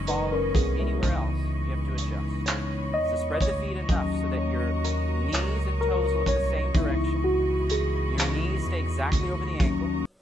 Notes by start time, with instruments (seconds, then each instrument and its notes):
Already playing: analog synth bass F#1, tine electric piano E3 G#3 B3 C#4 D#4, string section C#4 D#5 B5 C#6
0.07 tine electric piano D#4 B4, closed hi-hat
0.32 tine electric piano C#4 A#4
0.55 analog synth bass C2, tine electric piano B3 G#4, kick, closed hi-hat
0.80 tine electric piano G#3 E4
1.03 analog synth bass C#2, tine electric piano E3 B3 D#4, string section E3 D#5 B5 C#6, kick, closed hi-hat
1.98 closed hi-hat
2.46 tine electric piano C#5, clap, closed hi-hat
2.94 analog synth bass E2, tine electric piano D#5
3.34 tine electric piano D#5
3.41 analog synth bass D2, tine electric piano C#5, kick, closed hi-hat
3.89 analog synth bass D#2, tine electric piano F#3 A#3 C#4 D#5, string section F#4 A#5, kick, closed hi-hat
4.37 tine electric piano C#5
4.84 tine electric piano A#4, closed hi-hat
5.32 analog synth bass C#2, tine electric piano C#5, clap, closed hi-hat
5.81 tine electric piano A#4
6.26 analog synth bass C2, tine electric piano C#5, kick, closed hi-hat
6.74 analog synth bass C#2, tine electric piano E3 B3 D#4 E4, string section E3 B5, kick, closed hi-hat
7.24 tine electric piano F#4
7.70 tine electric piano G#4, closed hi-hat
8.17 tine electric piano E3 B3 D#4, clap, closed hi-hat
8.66 analog synth bass E2
9.12 analog synth bass D2, kick, closed hi-hat
9.60 analog synth bass D#2, tine electric piano F#3 A#3 C#4, string section F#4 A#5, kick, closed hi-hat